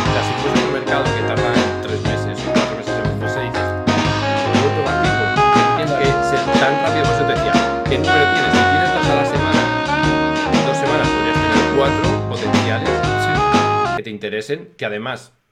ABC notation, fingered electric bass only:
X:1
M:4/4
L:1/16
Q:"Swing" 1/4=120
K:Abmix
V:1 name="Fingered electric bass" clef=bass
A,,,2 C,,4 B,,,2 A,,,3 B,,, G,,,2 =G,,,2 | A,,,2 C,,4 B,,,2 A,,,2 B,,,2 G,,,2 =G,,,2 | A,,,3 A,,, A,,2 E,,2 A,,,2 C,,2 B,,,2 C,,2 | D,,3 D,, D,2 A,,,2 B,,,2 D,,2 D,,2 G,,,2- |
G,,,3 E,, G,,2 D,,2 B,,,2 G,,,2 B,,,2 =D,,2 | E,,3 E,, E,2 B,,,2 D,,2 F,,2 E,,2 =G,,,2 | A,,,3 A,,, A,,2 E,,2 A,,,2 C,,2 A,,,2 C,,2 |]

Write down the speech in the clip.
O sea, si fuese otro mercado que tardan tres meses o cuatro meses en venderse, dices, me puedo tomar tiempo. Pero aquí tienes Claro. que ser tan rápido. Por eso te decía, ¿qué número tienes? Si tienes dos a la semana, en dos semanas podrías tener cuatro potenciales Sí. que te interesen, que además,